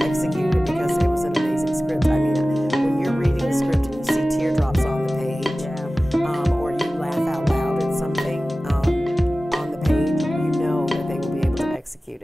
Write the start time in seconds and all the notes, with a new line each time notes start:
Already playing: C#3 D#3 F#3 A#3 D#4 F5
0.01 cross-stick
0.32 F#4, closed hi-hat
0.52 kick
0.67 F4, closed hi-hat
0.89 cross-stick
1.00 kick, closed hi-hat
1.35 D#4, cross-stick, closed hi-hat
1.67 closed hi-hat
1.89 closed hi-hat
1.98 C#3 G#3
2.02 C#3 A#3 D#4 G#4 C5, kick, closed hi-hat
2.09 F4
2.35 closed hi-hat
2.56 closed hi-hat
2.70 C#4, cross-stick, closed hi-hat
3.05 A#3, closed hi-hat
3.24 kick, closed hi-hat
3.39 C#4, closed hi-hat
3.62 cross-stick
3.73 kick, closed hi-hat
3.89 C4, closed hi-hat
4.07 D#4, cross-stick, closed hi-hat
4.40 open hi-hat
4.58 kick, closed hi-hat
4.70 D3 F3
4.75 D3 F3 A3 G4 E5, kick, closed hi-hat
4.79 C4 E5
5.08 closed hi-hat
5.43 cross-stick, closed hi-hat
5.77 closed hi-hat
5.97 kick
6.12 F4, closed hi-hat
6.34 cross-stick
6.45 kick, closed hi-hat
6.79 cross-stick, closed hi-hat
7.12 closed hi-hat
7.17 E4
7.34 closed hi-hat
7.43 D3 F3, kick, closed hi-hat
7.48 A3 C4 G4
7.54 E5
7.81 closed hi-hat
8.15 cross-stick, closed hi-hat
8.50 closed hi-hat
8.70 kick
8.84 F4, kick, closed hi-hat
9.07 cross-stick
9.17 kick, closed hi-hat
9.52 cross-stick, closed hi-hat
9.82 D#3 F#3, closed hi-hat
9.86 D#3 F#3 A#3 C#4 D#4 F4, kick
9.90 C#4 F4
10.07 closed hi-hat
10.20 F4, closed hi-hat
10.53 closed hi-hat
10.88 cross-stick, closed hi-hat
11.23 closed hi-hat
11.43 kick
11.57 D#4, closed hi-hat